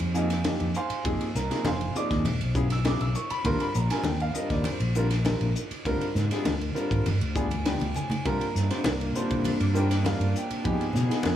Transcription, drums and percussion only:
0.00 ride medium
0.15 hi-hat pedal medium
0.30 snare soft
0.30 ride medium
0.44 snare loud
0.44 ride medium
0.44 high conga medium
0.60 ride soft
0.74 hi-hat pedal medium
0.74 muted conga soft
0.90 ride medium
1.05 kick loud
1.05 ride medium
1.21 ride medium
1.35 snare soft
1.35 hi-hat pedal medium
1.35 muted conga soft
1.51 snare soft
1.51 ride medium
1.65 snare loud
1.65 ride medium
1.65 high conga medium
1.81 ride medium
1.96 hi-hat pedal medium
2.11 kick medium
2.11 snare soft
2.11 ride soft
2.25 ride medium
2.25 muted conga soft
2.25 high conga medium
2.41 ride medium
2.55 kick medium
2.55 hi-hat pedal medium
2.70 snare soft
2.70 ride medium
2.85 snare loud
2.85 ride medium
2.85 high conga medium
3.01 ride medium
3.15 hi-hat pedal medium
3.15 muted conga soft
3.30 ride medium
3.45 kick loud
3.45 ride medium
3.45 muted conga soft
3.60 ride medium
3.74 hi-hat pedal medium
3.74 muted conga soft
3.90 snare soft
3.90 ride medium
4.04 snare loud
4.04 ride medium
4.04 high conga medium
4.20 ride medium
4.35 hi-hat pedal loud
4.50 kick medium
4.50 snare soft
4.50 ride medium
4.64 ride medium
4.64 muted conga soft
4.64 high conga medium
4.80 ride medium
4.95 hi-hat pedal medium
5.11 snare soft
5.11 ride medium
5.25 snare loud
5.25 ride medium
5.25 high conga medium
5.41 ride medium
5.56 hi-hat pedal medium
5.56 muted conga soft
5.71 ride medium
5.85 kick medium
5.85 ride medium
6.01 ride medium
6.16 snare soft
6.16 hi-hat pedal medium
6.16 muted conga soft
6.16 low conga medium
6.31 snare soft
6.31 ride medium
6.45 snare loud
6.45 ride medium
6.45 high conga medium
6.61 ride medium
6.76 hi-hat pedal medium
6.91 kick medium
6.91 ride medium
7.06 ride medium
7.06 muted conga soft
7.06 high conga medium
7.21 ride medium
7.36 kick medium
7.36 hi-hat pedal medium
7.51 ride medium
7.51 high conga medium
7.65 snare loud
7.65 ride medium
7.65 high conga medium
7.80 ride medium
7.80 high conga medium
7.95 hi-hat pedal medium
7.95 low conga medium
8.10 ride medium
8.10 low conga medium
8.25 kick loud
8.25 ride medium
8.41 ride medium
8.55 snare soft
8.55 hi-hat pedal medium
8.55 muted conga soft
8.71 snare soft
8.71 ride medium
8.84 snare loud
8.84 ride medium
8.84 high conga medium
9.01 ride medium
9.15 hi-hat pedal medium
9.31 kick medium
9.31 ride medium
9.44 ride medium
9.44 muted conga soft
9.44 high conga medium
9.60 ride medium
9.75 hi-hat pedal medium
9.91 snare soft
9.91 ride medium
10.05 snare loud
10.05 ride medium
10.05 high conga medium
10.21 ride medium
10.35 hi-hat pedal medium
10.35 muted conga soft
10.51 ride medium
10.64 kick loud
10.64 ride medium
10.64 muted conga soft
10.81 ride medium
10.93 snare soft
10.93 hi-hat pedal medium
10.93 muted conga soft
10.93 low conga medium
11.11 snare soft
11.11 ride medium
11.23 snare loud
11.23 ride medium
11.23 high conga medium

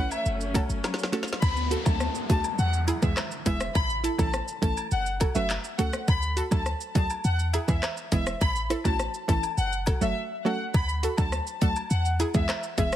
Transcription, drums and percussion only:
0.11 high woodblock medium
0.11 shaker medium
0.26 shaker medium
0.41 shaker medium
0.55 kick medium
0.55 closed hi-hat medium
0.55 cabasa medium
0.55 high woodblock medium
0.55 shaker medium
0.70 shaker medium
0.84 snare medium
0.84 high woodblock medium
0.84 shaker medium
0.94 snare medium
0.99 shaker soft
1.03 snare medium
1.13 snare medium
1.13 closed hi-hat medium
1.13 cabasa medium
1.13 shaker medium
1.23 snare loud
1.28 shaker medium
1.33 snare medium
1.42 kick loud
1.42 high woodblock medium
1.42 shaker medium
1.57 shaker medium
1.71 closed hi-hat medium
1.71 cabasa medium
1.71 shaker medium
1.85 kick loud
1.85 high woodblock medium
1.85 shaker medium
2.00 cross-stick medium
2.00 shaker medium
2.15 shaker medium
2.30 kick medium
2.30 closed hi-hat medium
2.30 cabasa medium
2.30 shaker soft
2.44 high woodblock medium
2.44 shaker medium
2.59 shaker medium
2.73 shaker medium
2.88 closed hi-hat medium
2.88 cabasa medium
2.88 high woodblock medium
2.88 shaker medium
3.02 kick medium
3.02 shaker medium
3.17 cross-stick loud
3.17 clap loud
3.17 high woodblock medium
3.17 shaker medium
3.31 shaker medium
3.46 kick loud
3.46 closed hi-hat medium
3.46 cabasa medium
3.46 shaker medium
3.60 cross-stick loud
3.60 shaker medium
3.75 kick loud
3.75 high woodblock medium
3.75 shaker medium
3.90 shaker medium
4.04 closed hi-hat loud
4.04 cabasa medium
4.04 shaker medium
4.18 kick loud
4.18 high woodblock medium
4.18 shaker medium
4.34 cross-stick medium
4.34 shaker medium
4.48 shaker medium
4.63 kick loud
4.63 closed hi-hat medium
4.63 cabasa medium
4.63 shaker soft
4.77 high woodblock medium
4.77 shaker medium
4.91 shaker medium
5.06 shaker medium
5.21 kick loud
5.21 closed hi-hat medium
5.21 cabasa medium
5.21 high woodblock medium
5.21 shaker medium
5.35 shaker medium
5.50 clap loud
5.50 high woodblock medium
5.50 shaker medium
5.64 shaker medium
5.79 closed hi-hat medium
5.79 cabasa medium
5.79 shaker medium
5.93 cross-stick loud
5.93 shaker medium
6.08 kick loud
6.08 high woodblock medium
6.08 shaker medium
6.22 shaker medium
6.37 closed hi-hat medium
6.37 cabasa medium
6.37 shaker medium
6.52 kick loud
6.52 high woodblock medium
6.52 shaker medium
6.66 cross-stick medium
6.66 shaker medium
6.81 shaker medium
6.95 kick loud
6.95 closed hi-hat medium
6.95 cabasa medium
6.95 shaker soft
7.10 high woodblock medium
7.10 shaker medium
7.24 shaker medium
7.39 shaker medium
7.54 closed hi-hat medium
7.54 cabasa medium
7.54 high woodblock medium
7.54 shaker medium
7.68 kick medium
7.68 shaker medium
7.83 cross-stick loud
7.83 clap loud
7.83 high woodblock medium
7.83 shaker medium
7.97 shaker medium
8.12 kick loud
8.12 closed hi-hat medium
8.12 cabasa medium
8.12 shaker medium
8.27 cross-stick loud
8.27 shaker medium
8.41 kick loud
8.41 high woodblock medium
8.41 shaker medium
8.56 shaker medium
8.70 cross-stick medium
8.70 closed hi-hat medium
8.70 cabasa medium
8.70 shaker medium
8.84 kick loud
8.84 high woodblock medium
8.84 shaker medium
9.00 cross-stick medium
9.00 shaker medium
9.14 shaker medium
9.29 kick loud
9.29 closed hi-hat medium
9.29 cabasa medium
9.29 shaker soft
9.43 high woodblock medium
9.43 shaker medium
9.58 shaker medium
9.73 shaker medium
9.86 kick loud
9.86 closed hi-hat medium
9.86 cabasa medium
9.86 high woodblock medium
9.86 shaker medium
10.02 shaker medium
10.74 kick loud
10.74 high woodblock medium
10.74 shaker medium
10.89 shaker medium
11.03 closed hi-hat medium
11.03 cabasa medium
11.03 shaker medium
11.17 kick loud
11.17 high woodblock medium
11.17 shaker medium
11.32 cross-stick medium
11.32 shaker medium
11.47 shaker medium
11.62 kick medium
11.62 closed hi-hat medium
11.62 cabasa medium
11.62 shaker soft
11.76 high woodblock medium
11.76 shaker medium
11.90 shaker medium
12.05 shaker medium
12.20 closed hi-hat medium
12.20 cabasa medium
12.20 high woodblock medium
12.20 shaker medium
12.34 kick medium
12.34 shaker medium
12.49 cross-stick loud
12.49 clap loud
12.49 high woodblock medium
12.49 shaker medium
12.63 shaker medium
12.78 kick loud
12.78 closed hi-hat medium
12.78 cabasa medium
12.78 shaker medium

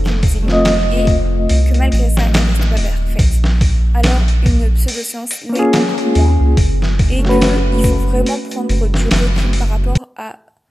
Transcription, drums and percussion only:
0.06 snare soft
0.23 kick medium
0.23 open hi-hat medium
0.48 snare soft
0.65 snare loud
0.65 open hi-hat medium
1.07 kick medium
1.07 open hi-hat medium
1.49 open hi-hat medium
1.74 closed hi-hat soft
1.92 open hi-hat medium
2.17 snare medium
2.34 snare loud
2.34 open hi-hat medium
2.60 snare soft
2.77 open hi-hat medium
3.19 kick loud
3.19 open hi-hat medium
3.44 snare medium
3.61 kick medium
3.61 open hi-hat medium
4.03 snare loud
4.03 open hi-hat medium
4.28 closed hi-hat soft
4.46 kick medium
4.46 open hi-hat medium
4.88 open hi-hat medium
5.31 open hi-hat medium
5.55 closed hi-hat soft
5.73 snare loud
5.73 open hi-hat medium
5.98 closed hi-hat soft
6.15 open hi-hat medium
6.57 kick loud
6.57 open hi-hat medium
6.82 snare soft
6.99 kick medium
6.99 open hi-hat medium
7.25 snare soft
7.41 snare loud
7.41 open hi-hat medium
7.84 kick medium
7.84 open hi-hat medium
8.26 open hi-hat medium
8.51 closed hi-hat soft
8.69 open hi-hat medium
8.94 snare medium
9.11 snare loud
9.11 open hi-hat medium
9.36 snare soft
9.53 open hi-hat medium

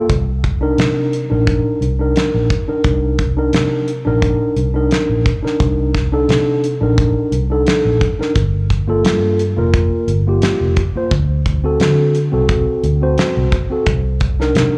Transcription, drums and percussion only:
0.09 kick medium
0.09 closed hi-hat medium
0.44 kick medium
0.44 closed hi-hat medium
0.78 snare loud
0.78 closed hi-hat medium
1.13 closed hi-hat soft
1.47 kick medium
1.47 closed hi-hat medium
1.82 closed hi-hat medium
2.16 snare loud
2.16 closed hi-hat medium
2.50 kick medium
2.50 closed hi-hat medium
2.84 kick loud
2.84 closed hi-hat medium
3.19 kick medium
3.19 closed hi-hat medium
3.53 snare loud
3.53 closed hi-hat medium
3.88 closed hi-hat medium
4.22 kick loud
4.22 closed hi-hat medium
4.57 closed hi-hat medium
4.91 snare loud
4.91 closed hi-hat medium
5.26 kick medium
5.26 closed hi-hat medium
5.46 snare soft
5.60 kick loud
5.60 closed hi-hat medium
5.94 kick medium
5.94 snare soft
5.94 closed hi-hat medium
6.29 snare loud
6.29 closed hi-hat medium
6.64 closed hi-hat soft
6.98 kick loud
6.98 closed hi-hat medium
7.32 closed hi-hat medium
7.66 snare loud
7.66 closed hi-hat medium
8.01 kick medium
8.01 closed hi-hat medium
8.22 snare soft
8.35 kick loud
8.35 closed hi-hat medium
8.70 kick medium
8.70 closed hi-hat medium
9.05 snare loud
9.05 closed hi-hat medium
9.39 closed hi-hat medium
9.74 kick loud
9.74 closed hi-hat medium
10.08 closed hi-hat medium
10.42 snare loud
10.42 closed hi-hat medium
10.77 kick medium
10.77 closed hi-hat medium
11.11 kick loud
11.11 closed hi-hat medium
11.46 kick medium
11.46 closed hi-hat medium
11.80 snare loud
11.80 closed hi-hat medium
12.15 closed hi-hat medium
12.49 kick loud
12.49 closed hi-hat medium
12.84 closed hi-hat medium
13.18 snare loud
13.18 closed hi-hat medium
13.52 kick medium
13.52 closed hi-hat medium
13.86 kick loud
13.86 closed hi-hat medium
14.20 kick medium
14.20 closed hi-hat medium
14.41 snare soft
14.55 snare loud
14.55 closed hi-hat medium

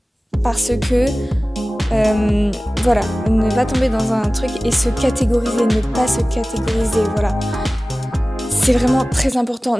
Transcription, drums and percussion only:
0.34 kick loud
0.58 open hi-hat loud
0.82 kick loud
0.82 snare loud
1.07 open hi-hat loud
1.31 kick loud
1.56 open hi-hat loud
1.80 kick loud
1.80 snare loud
2.04 open hi-hat loud
2.29 kick loud
2.53 open hi-hat loud
2.77 kick loud
2.77 snare loud
3.02 open hi-hat loud
3.26 kick loud
3.51 open hi-hat loud
3.75 kick loud
3.75 snare loud
4.00 open hi-hat loud
4.24 kick loud
4.24 closed hi-hat medium
4.48 open hi-hat loud
4.61 closed hi-hat medium
4.72 kick loud
4.72 snare loud
4.72 closed hi-hat medium
4.85 closed hi-hat soft
4.97 open hi-hat loud
5.10 closed hi-hat medium
5.21 kick loud
5.21 closed hi-hat medium
5.34 closed hi-hat soft
5.46 open hi-hat loud
5.58 closed hi-hat medium
5.70 kick loud
5.70 snare loud
5.70 closed hi-hat medium
5.83 closed hi-hat soft
5.95 open hi-hat loud
6.08 closed hi-hat medium
6.19 kick loud
6.19 closed hi-hat medium
6.44 open hi-hat loud
6.56 closed hi-hat medium
6.68 kick loud
6.68 snare loud
6.68 closed hi-hat medium
6.81 closed hi-hat soft
6.93 open hi-hat loud
7.05 closed hi-hat soft
7.17 kick loud
7.17 closed hi-hat medium
7.30 closed hi-hat soft
7.41 open hi-hat loud
7.54 closed hi-hat soft
7.65 kick loud
7.65 snare loud
7.65 closed hi-hat medium
7.78 closed hi-hat soft
7.90 open hi-hat loud
8.03 closed hi-hat medium
8.14 kick loud
8.14 closed hi-hat medium
8.39 open hi-hat loud
8.52 closed hi-hat soft
8.63 kick loud
8.63 snare loud
8.63 closed hi-hat medium
8.76 closed hi-hat soft
8.87 open hi-hat loud
9.00 closed hi-hat soft
9.12 kick loud
9.12 closed hi-hat medium
9.25 closed hi-hat soft

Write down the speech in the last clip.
parce que. Euh, voilà, ne pas tomber dans un truc et se catégoriser, ne pas se catégoriser, voilà c'est vraiment très important.